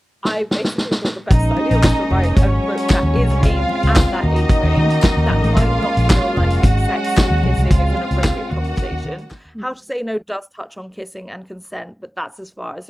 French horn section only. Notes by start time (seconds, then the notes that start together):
1.30 G#3 A#3 C#4
2.37 F#3 C#4
3.43 C#3 C4 F4
4.22 D#3 A#3 C#4 F#4
5.56 G#3
6.64 F#3
7.71 C#3 C4 F4
8.51 D#3 A#3 C#4 F#4